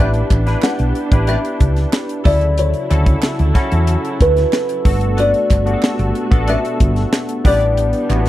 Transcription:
0.00 0.21 A1 loud
0.00 2.23 B3 medium
0.00 0.11 D4 medium
0.00 0.32 D4 medium
0.00 2.22 D4 medium
0.00 0.32 E4 medium
0.00 0.11 G4 medium
0.00 0.33 G4 medium
0.00 2.23 G4 medium
0.00 0.11 B4 medium
0.00 0.33 B4 medium
0.00 0.11 D5 medium
0.00 0.65 E5 medium
0.14 closed hi-hat medium
0.30 0.54 A1 medium
0.30 kick medium
0.30 clap medium
0.30 closed hi-hat medium
0.46 0.92 D4 medium
0.46 0.93 E4 medium
0.46 0.93 G4 medium
0.46 0.93 B4 medium
0.46 snare soft
0.46 closed hi-hat soft
0.62 1.30 F#5 loud
0.62 snare loud
0.62 clap medium
0.79 0.91 B1 medium
0.79 closed hi-hat soft
0.95 closed hi-hat medium
1.12 1.35 A1 medium
1.12 2.04 D4 medium
1.12 2.04 E4 medium
1.12 2.04 G4 medium
1.12 2.05 B4 medium
1.12 kick loud
1.12 closed hi-hat medium
1.27 1.38 D4 medium
1.27 1.38 G4 medium
1.27 1.39 B4 medium
1.27 1.38 D5 medium
1.27 2.29 E5 loud
1.27 closed hi-hat medium
1.45 closed hi-hat medium
1.60 1.84 C#2 medium
1.60 kick medium
1.60 closed hi-hat medium
1.76 snare soft
1.76 closed hi-hat soft
1.93 snare loud
1.93 clap medium
2.09 closed hi-hat medium
2.25 2.72 D2 medium
2.25 2.77 C#3 medium
2.25 4.83 C#3 medium
2.25 4.83 F#3 medium
2.25 2.46 E4 medium
2.25 2.77 E4 medium
2.25 4.83 E4 medium
2.25 2.78 F#4 medium
2.25 2.46 A4 medium
2.25 2.78 A4 medium
2.25 2.46 D5 medium
2.25 2.59 D5 medium
2.25 2.46 E5 loud
2.25 kick loud
2.25 open hi-hat medium
2.41 closed hi-hat soft
2.58 3.20 C#5 medium
2.58 closed hi-hat loud
2.74 closed hi-hat soft
2.90 3.14 D2 medium
2.90 3.36 C#4 medium
2.90 3.36 E4 medium
2.90 3.37 F#4 medium
2.90 3.37 A4 medium
2.90 clap medium
2.90 closed hi-hat medium
3.06 kick medium
3.06 closed hi-hat soft
3.23 snare loud
3.23 clap medium
3.39 3.51 D2 medium
3.39 closed hi-hat medium
3.54 4.47 C#4 medium
3.54 4.47 E4 medium
3.54 4.47 F#4 medium
3.54 4.47 A4 medium
3.54 kick loud
3.54 snare soft
3.54 closed hi-hat medium
3.72 3.95 E2 medium
3.72 closed hi-hat medium
3.87 closed hi-hat loud
4.05 closed hi-hat medium
4.21 4.44 D2 loud
4.21 5.15 B4 medium
4.21 kick medium
4.21 closed hi-hat medium
4.37 snare soft
4.37 closed hi-hat soft
4.53 snare medium
4.53 clap medium
4.69 closed hi-hat medium
4.85 5.32 G1 loud
4.85 7.42 B2 medium
4.85 7.42 A3 medium
4.85 5.50 B3 medium
4.85 5.50 D4 medium
4.85 5.50 F#4 medium
4.85 7.42 F#4 medium
4.85 5.51 A4 medium
4.85 kick loud
4.85 open hi-hat medium
5.01 closed hi-hat medium
5.17 5.31 D4 medium
5.17 5.31 A4 medium
5.17 5.31 B4 medium
5.17 5.31 D5 medium
5.17 6.45 D5 loud
5.17 closed hi-hat loud
5.34 closed hi-hat soft
5.50 5.74 G1 medium
5.50 kick medium
5.50 clap medium
5.50 closed hi-hat medium
5.66 6.12 B3 medium
5.66 6.12 D4 medium
5.66 6.12 F#4 medium
5.66 5.73 G4 medium
5.66 closed hi-hat soft
5.73 6.16 A4 medium
5.83 snare loud
5.83 clap medium
5.99 6.11 G1 medium
5.99 closed hi-hat soft
6.15 closed hi-hat medium
6.30 6.55 A1 medium
6.30 7.23 B3 medium
6.30 7.23 D4 medium
6.30 7.23 F#4 medium
6.30 7.24 A4 medium
6.30 kick loud
6.30 closed hi-hat soft
6.47 6.58 D4 medium
6.47 6.58 A4 medium
6.47 6.58 B4 medium
6.47 6.58 D5 medium
6.47 7.49 E5 loud
6.47 closed hi-hat medium
6.65 closed hi-hat medium
6.80 7.03 G1 medium
6.80 kick medium
6.80 closed hi-hat medium
6.96 snare soft
6.96 closed hi-hat medium
7.13 snare loud
7.13 clap medium
7.29 closed hi-hat medium
7.44 7.91 A1 loud
7.44 8.28 D3 medium
7.44 8.28 G3 medium
7.44 7.97 B3 medium
7.44 8.28 B3 medium
7.44 7.97 D4 medium
7.44 7.66 D4 loud
7.44 7.97 E4 medium
7.44 7.66 G4 medium
7.44 7.97 G4 medium
7.44 7.66 B4 medium
7.44 7.66 D5 loud
7.44 8.28 D5 medium
7.44 kick loud
7.44 open hi-hat medium
7.61 closed hi-hat soft
7.77 closed hi-hat medium
7.93 closed hi-hat soft
8.09 8.28 A1 medium
8.09 8.28 B3 medium
8.09 8.16 C#4 medium
8.09 8.28 E4 medium
8.09 8.28 F#4 medium
8.09 clap medium
8.09 closed hi-hat medium
8.16 8.28 D4 medium

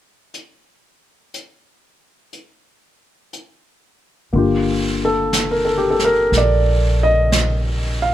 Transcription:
0.34 closed hi-hat soft
1.34 closed hi-hat soft
2.33 closed hi-hat soft
3.33 closed hi-hat soft
4.32 6.29 G1 medium
4.32 8.14 D3 soft
4.32 8.14 A#3 soft
4.32 8.14 F4 soft
4.32 brush sweep soft
4.38 5.76 G4 soft
5.05 5.55 A4 medium
5.33 brush sweep soft
5.33 snare soft
5.33 hi-hat pedal soft
5.51 5.63 A#4 soft
5.65 5.76 A4 soft
5.78 5.88 G4 soft
5.90 6.01 A4 soft
5.99 snare soft
6.05 6.35 A#4 medium
6.32 8.14 A#1 medium
6.32 brush sweep soft
6.32 snare soft
6.37 8.14 A#4 soft
6.37 6.97 D5 medium
7.03 8.03 D#5 medium
7.32 brush sweep soft
7.32 snare soft
7.32 hi-hat pedal soft
8.02 8.14 F5 medium

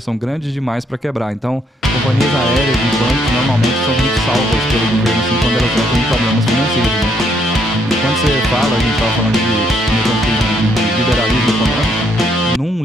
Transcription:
1.84 2.02 A1 medium
1.84 2.01 A2 loud
1.84 kick loud
1.84 crash medium
2.02 2.20 A1 medium
2.02 2.17 A2 medium
2.20 2.54 F2 loud
2.20 2.56 F3 loud
2.20 snare loud
2.20 crash medium
2.56 2.73 A2 medium
2.56 2.74 A3 loud
2.56 kick loud
2.56 crash medium
2.74 3.08 A1 medium
2.74 3.08 A2 medium
2.74 kick loud
2.93 snare loud
2.93 crash medium
3.08 3.26 D2 medium
3.08 3.26 D3 loud
3.08 kick loud
3.27 3.45 A1 medium
3.27 3.44 A2 medium
3.27 kick loud
3.27 crash medium
3.45 3.63 A1 medium
3.45 3.60 A2 medium
3.63 3.97 F2 loud
3.63 3.99 F3 loud
3.63 snare loud
3.63 crash medium
3.98 4.16 A2 medium
3.98 4.16 A3 loud
3.98 kick loud
3.98 crash medium
4.16 4.50 A1 medium
4.16 4.52 A2 loud
4.16 kick loud
4.35 snare loud
4.35 crash medium
4.53 4.70 D2 loud
4.53 4.70 D3 loud
4.53 kick loud
4.70 4.86 A1 medium
4.70 4.87 A2 loud
4.70 kick loud
4.70 crash medium
4.87 5.04 A1 medium
4.87 5.03 A2 medium
5.04 5.38 F2 loud
5.04 5.42 F3 loud
5.04 snare loud
5.04 crash medium
5.42 5.58 A2 loud
5.42 5.59 A3 loud
5.42 kick loud
5.42 crash medium
5.60 5.93 A1 loud
5.60 5.94 A2 loud
5.60 kick loud
5.77 snare loud
5.77 crash medium
5.95 6.12 D2 medium
5.95 6.12 D3 loud
5.95 kick loud
6.13 6.30 A1 loud
6.13 6.30 A2 loud
6.13 kick loud
6.13 crash medium
6.30 6.47 A1 medium
6.30 6.45 A2 medium
6.48 6.82 F2 medium
6.48 6.84 F3 loud
6.48 snare loud
6.48 crash medium
6.84 7.01 A2 medium
6.84 7.01 A3 loud
6.84 kick loud
6.84 crash medium
7.02 7.19 A1 medium
7.02 7.20 A2 loud
7.02 kick loud
7.20 7.54 F2 medium
7.20 7.54 F3 medium
7.20 snare loud
7.20 crash medium
7.54 7.72 A1 medium
7.54 7.73 A2 loud
7.54 kick loud
7.54 crash medium
7.74 7.91 A1 medium
7.74 7.91 A2 medium
7.91 8.25 F2 loud
7.91 8.27 F3 loud
7.91 snare loud
7.91 crash medium
8.26 8.43 A2 medium
8.26 8.45 A3 loud
8.26 kick loud
8.26 crash medium
8.45 8.78 A1 medium
8.45 8.80 A2 loud
8.45 kick loud
8.63 snare loud
8.63 crash medium
8.80 8.97 D2 loud
8.80 8.98 D3 loud
8.80 kick loud
8.98 9.15 A1 loud
8.98 9.15 A2 loud
8.98 kick loud
8.98 crash medium
9.16 9.33 A1 medium
9.16 9.31 A2 medium
9.34 9.67 F2 loud
9.34 9.69 F3 loud
9.34 snare loud
9.34 crash medium
9.70 9.87 A2 medium
9.70 9.88 A3 loud
9.70 kick loud
9.70 crash medium
9.88 10.21 A1 medium
9.88 10.23 A2 loud
9.88 kick loud
10.05 snare loud
10.05 crash medium
10.23 10.40 D2 loud
10.23 10.40 D3 loud
10.23 kick loud
10.41 10.58 A1 medium
10.41 10.58 A2 loud
10.41 kick loud
10.41 crash medium
10.59 10.75 A1 medium
10.59 10.77 A2 medium
10.76 11.10 F2 medium
10.76 11.12 F3 loud
10.76 snare loud
10.76 crash medium
11.12 11.29 A2 loud
11.12 11.31 A3 loud
11.12 kick loud
11.12 crash medium
11.30 11.64 A1 medium
11.30 11.66 A2 loud
11.30 kick loud
11.48 snare loud
11.48 crash medium
11.66 11.83 D2 medium
11.66 11.84 D3 loud
11.66 kick loud
11.83 12.00 A1 medium
11.83 12.00 A2 loud
11.83 kick loud
11.83 crash medium
12.01 12.19 A1 medium
12.01 12.16 A2 medium
12.18 12.53 F2 loud
12.18 12.54 F3 loud
12.18 snare loud
12.18 crash medium

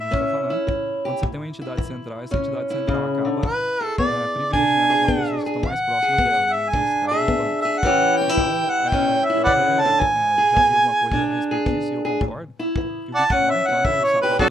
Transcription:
0.00 0.50 E4 medium
0.00 0.68 E5 medium
0.11 0.64 A2 medium
0.11 1.20 C#4 medium
0.11 kick medium
0.50 1.61 E4 medium
0.67 1.19 E3 medium
0.67 kick medium
1.05 1.21 G4 medium
1.23 1.74 A2 medium
1.23 kick medium
1.61 2.70 E4 medium
1.77 2.29 E3 medium
1.77 kick medium
2.31 2.84 A2 medium
2.31 3.40 C#4 medium
2.31 kick medium
2.70 4.54 E4 medium
2.87 3.24 C#3 medium
2.87 kick medium
3.25 3.43 D3 medium
3.43 3.94 E3 medium
3.43 3.95 B4 medium
3.43 kick medium
3.81 4.89 G#4 medium
3.98 4.50 B3 medium
3.98 4.49 D5 medium
3.98 kick medium
4.53 5.05 B2 medium
4.53 5.61 D4 medium
4.53 5.41 G#5 loud
4.53 kick medium
4.90 5.45 G#4 medium
5.08 5.59 B3 medium
5.08 kick medium
5.46 5.61 G#4 medium
5.62 6.14 E3 medium
5.62 6.54 F#5 medium
5.62 kick medium
6.02 7.10 G#4 medium
6.18 6.70 B3 medium
6.18 kick medium
6.53 6.71 E5 medium
6.70 7.25 B2 medium
6.70 7.81 D4 medium
6.70 7.07 G#5 medium
6.70 kick medium
7.08 7.64 G#4 medium
7.08 7.60 E5 medium
7.28 7.79 B3 medium
7.28 kick medium
7.61 7.80 G#4 medium
7.61 7.80 E5 medium
7.78 8.18 F#5 medium
7.83 8.34 A2 medium
7.83 8.39 E3 medium
7.83 8.20 C#4 medium
7.83 8.21 E4 medium
7.83 10.01 G4 medium
7.83 kick medium
8.16 8.72 G5 medium
8.21 8.29 C#4 medium
8.29 9.28 E4 medium
8.38 8.90 E3 medium
8.38 kick medium
8.70 8.90 F#5 medium
8.89 9.44 A2 medium
8.89 9.27 G5 loud
8.89 kick medium
8.93 10.00 C#4 medium
9.25 9.43 E5 medium
9.30 11.13 E4 medium
9.44 9.84 C#3 medium
9.44 9.52 B4 medium
9.44 9.53 D5 medium
9.44 9.82 F#5 medium
9.44 kick medium
9.81 10.02 A5 loud
9.85 10.02 D3 medium
10.00 10.52 E3 medium
10.00 11.65 G#5 loud
10.00 kick medium
10.38 11.48 G#4 medium
10.56 11.08 B3 medium
10.56 kick medium
11.12 11.63 B2 medium
11.12 12.20 D4 medium
11.12 kick medium
11.51 12.04 G#4 medium
11.66 12.17 B3 medium
11.66 kick medium
12.05 12.19 G#4 medium
12.21 12.72 A2 medium
12.21 kick medium
12.59 13.67 E4 medium
12.76 13.27 E3 medium
12.76 kick medium
13.15 13.23 D5 medium
13.15 13.24 F#5 medium
13.15 13.34 A5 loud
13.30 13.82 A2 medium
13.30 14.38 C#4 medium
13.30 13.52 F#5 medium
13.30 kick medium
13.50 13.68 E5 medium
13.67 14.38 E4 medium
13.67 13.86 F#5 medium
13.85 14.36 E3 medium
13.85 14.05 E5 medium
13.85 kick medium
14.04 14.21 C#5 medium
14.21 14.38 G4 medium
14.21 14.39 B4 medium
14.39 14.48 D3 medium
14.39 14.48 F#3 medium
14.39 14.48 C4 medium
14.39 14.46 D4 medium
14.39 14.48 D4 medium
14.39 14.46 F#4 medium
14.39 14.48 F#4 medium
14.39 14.48 A4 medium
14.39 kick medium

